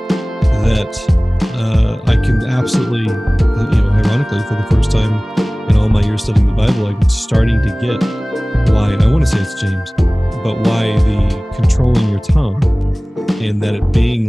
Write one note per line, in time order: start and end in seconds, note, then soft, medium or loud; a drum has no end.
0.00 1.70 A3 medium
0.00 1.70 F4 medium
0.00 2.05 A4 medium
0.00 1.70 C5 loud
0.00 2.03 E5 medium
0.00 2.05 A5 medium
0.00 2.03 C6 medium
0.09 1.95 F3 medium
0.09 1.95 C4 medium
0.09 1.95 E4 medium
0.09 1.95 G4 medium
0.09 1.96 A4 loud
0.09 snare loud
0.09 clap medium
0.09 closed hi-hat medium
0.42 kick loud
0.42 closed hi-hat medium
0.42 shaker medium
0.63 0.74 E1 medium
0.75 closed hi-hat medium
0.96 muted fingered electric bass stroke medium
1.09 1.36 F1 medium
1.09 kick loud
1.09 closed hi-hat medium
1.09 shaker medium
1.40 snare loud
1.40 clap loud
1.40 closed hi-hat medium
1.74 kick medium
1.74 shaker soft
2.06 2.35 G1 loud
2.06 2.55 G2 medium
2.06 2.55 D3 medium
2.06 2.56 A#3 medium
2.06 7.31 A#3 medium
2.06 2.56 F4 medium
2.06 2.56 A4 loud
2.06 7.31 F5 medium
2.06 4.69 G5 medium
2.06 7.31 D6 medium
2.06 2.57 G6 loud
2.06 kick loud
2.06 closed hi-hat loud
2.40 shaker soft
2.60 2.90 G2 loud
2.60 2.91 D3 medium
2.60 2.91 A#3 medium
2.60 2.91 F4 medium
2.60 2.91 A4 loud
2.60 2.71 F6 medium
2.72 2.91 F6 medium
2.72 snare loud
2.72 clap medium
2.72 closed hi-hat medium
2.93 3.04 G6 medium
3.06 3.37 G2 loud
3.06 3.37 D3 medium
3.06 3.37 A#3 medium
3.06 3.37 F4 medium
3.06 3.38 A4 loud
3.06 3.36 G6 medium
3.06 shaker medium
3.27 3.37 F1 medium
3.39 4.63 G2 medium
3.39 4.63 D3 medium
3.39 6.98 G3 medium
3.39 4.64 A#3 medium
3.39 6.98 F4 medium
3.39 4.64 F4 medium
3.39 4.64 A4 loud
3.39 6.98 A#4 loud
3.39 3.90 F6 medium
3.39 kick loud
3.39 closed hi-hat medium
3.60 muted fingered electric bass stroke soft
3.72 4.00 G1 loud
3.72 kick medium
3.72 closed hi-hat medium
3.72 shaker medium
3.93 4.67 G6 medium
4.04 snare loud
4.04 clap loud
4.04 closed hi-hat medium
4.39 shaker soft
4.70 4.99 G1 loud
4.70 5.33 G2 loud
4.70 5.33 D3 medium
4.70 5.33 A#3 medium
4.70 5.33 F4 medium
4.70 5.33 A4 loud
4.70 7.32 A5 medium
4.70 kick loud
4.70 closed hi-hat medium
5.04 shaker soft
5.36 7.22 G2 medium
5.36 7.22 D3 medium
5.36 7.23 A#3 medium
5.36 7.23 F4 medium
5.36 7.23 A4 loud
5.36 snare loud
5.36 clap loud
5.36 closed hi-hat medium
5.70 kick loud
5.70 shaker medium
5.91 6.01 F1 medium
6.03 closed hi-hat medium
6.24 muted fingered electric bass stroke soft
6.36 6.64 G1 loud
6.36 kick loud
6.36 closed hi-hat medium
6.36 shaker medium
6.67 snare loud
6.67 clap loud
6.67 closed hi-hat medium
7.02 kick loud
7.02 shaker medium
7.33 7.62 C2 loud
7.33 7.83 C3 loud
7.33 9.61 G3 medium
7.33 7.83 C4 medium
7.33 7.83 D4 medium
7.33 9.61 E4 medium
7.33 7.83 E4 medium
7.33 9.96 A#4 medium
7.33 7.83 A#4 loud
7.33 9.61 C5 medium
7.33 12.58 E5 medium
7.33 9.96 G5 medium
7.33 12.58 C6 medium
7.33 7.84 G6 loud
7.33 kick loud
7.33 closed hi-hat loud
7.68 shaker medium
7.88 8.18 C3 loud
7.88 8.18 C4 medium
7.88 8.18 D4 medium
7.88 8.18 E4 medium
7.88 8.19 A#4 loud
7.88 8.00 E6 medium
8.01 8.20 E6 medium
8.01 snare loud
8.01 clap medium
8.01 closed hi-hat medium
8.22 8.33 G6 medium
8.31 8.63 C3 medium
8.31 8.64 C4 medium
8.31 8.64 D4 medium
8.31 8.64 E4 medium
8.31 8.64 A#4 loud
8.31 8.64 G6 medium
8.31 shaker medium
8.54 8.65 A#1 medium
8.66 9.91 C3 medium
8.66 9.91 C4 medium
8.66 9.91 D4 medium
8.66 9.91 E4 medium
8.66 9.91 A#4 loud
8.66 9.17 E6 medium
8.66 kick loud
8.66 closed hi-hat medium
8.87 muted fingered electric bass stroke medium
9.00 9.28 C2 loud
9.00 kick loud
9.00 closed hi-hat medium
9.00 shaker medium
9.20 9.95 G6 medium
9.31 snare loud
9.31 clap loud
9.31 closed hi-hat medium
9.66 shaker soft
9.98 10.26 F1 loud
9.98 10.60 F3 loud
9.98 12.25 A3 medium
9.98 10.60 C4 medium
9.98 10.60 E4 medium
9.98 12.25 F4 medium
9.98 10.61 G4 medium
9.98 12.59 A4 medium
9.98 10.61 A4 loud
9.98 12.25 C5 medium
9.98 12.59 A5 medium
9.98 kick loud
9.98 closed hi-hat loud
10.31 shaker medium
10.64 12.50 F3 medium
10.64 12.50 C4 medium
10.64 12.50 E4 medium
10.64 12.50 G4 medium
10.64 12.51 A4 loud
10.64 snare loud
10.64 clap medium
10.64 closed hi-hat medium
10.97 kick medium
10.97 closed hi-hat medium
10.97 shaker medium
11.18 11.29 E1 medium
11.30 closed hi-hat medium
11.51 muted fingered electric bass stroke soft
11.64 11.91 F1 medium
11.64 kick loud
11.64 closed hi-hat medium
11.64 shaker medium
11.95 snare loud
11.95 clap loud
11.95 closed hi-hat medium
12.29 kick loud
12.29 shaker soft
12.61 12.90 G1 loud
12.61 13.10 G2 loud
12.61 13.10 D3 medium
12.61 13.11 A#3 medium
12.61 13.11 F4 medium
12.61 13.11 A4 loud
12.61 kick loud
12.61 closed hi-hat medium
12.95 shaker soft
13.16 13.45 G2 loud
13.16 13.45 D3 medium
13.16 13.46 A#3 medium
13.16 13.46 F4 medium
13.16 13.46 A4 loud
13.28 snare loud
13.28 clap medium
13.28 closed hi-hat medium
13.61 13.92 G2 loud
13.61 13.92 D3 medium
13.61 13.92 A#3 medium
13.61 13.92 F4 medium
13.61 13.92 A4 medium
13.61 shaker medium
13.82 13.92 F1 medium
13.94 14.14 G2 medium
13.94 14.14 D3 medium
13.94 14.14 A#3 medium
13.94 14.14 F4 medium
13.94 14.14 A4 loud
13.94 kick medium
13.94 closed hi-hat medium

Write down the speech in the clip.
that uh, I can absolutely, you know, ironically, for the first time in all my years studying the Bible, I'm starting to get why I want to say it's James, but why the controlling your tongue and that it being